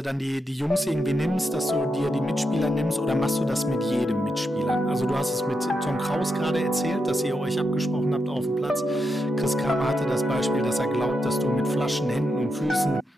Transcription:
0.45 D3 A3 C#4 F#4 B4
0.70 D5
1.69 E5
2.45 E4
4.44 D3 G3 B3 F#4
4.69 F#5
5.70 G5
8.45 A3 C#4 B4
8.70 D5
9.69 E5
12.45 G3 B3 E4 B4
12.70 F#5

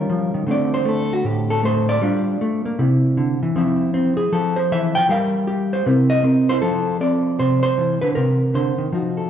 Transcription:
Already playing: G3 C#4 F4 A#4
0.10 F3
0.34 D#3
0.47 D3 A3 C4
0.51 D5
0.74 C5
0.85 A3 A4
1.13 F#4
1.24 A2 G4
1.50 A4
1.63 A3 C5
1.89 D5
2.02 G3 D4 F4
2.41 A3
2.65 A#3
2.79 C3 E4
3.17 D3
3.43 E3
3.56 F3 C4 E4 E5
3.94 C4
4.17 G#4
4.32 F3 A4
4.56 C5
4.72 E3 E5
4.95 F3 G5
5.09 G3 G4 A#4 F5
5.47 G4
5.73 C5
5.86 C3 C4 E4 A#4
6.10 D#5
6.24 C4 A#4
6.49 E4 C5
6.62 F3 A4
7.01 C4 D5
7.39 C3 C5
7.63 C5
7.78 E3
8.01 D3 B4
8.15 C3 A#4
8.54 D3 C5
8.78 D#3
8.92 F3 D#4 F#4
9.17 A4

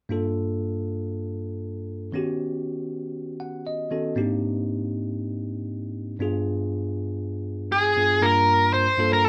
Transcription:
0.09 G2 A#3 D4 F4 A4
2.12 D#3 B3 C#4 F#4 G4
3.40 F#5
3.67 D#5
3.91 D#3 B3 C#4 F#4 A4
4.15 G#2 A#3 C4 D4 D#4 G4
6.19 G2 B3 D4 F4 G#4
7.72 G#4
7.96 G2 B3 D4 F4 G#4
8.21 G2 A#3 D4 F4 A#4
8.73 C5
8.98 G2 A#3 D4 F4 A4
9.13 A#4
9.25 A4

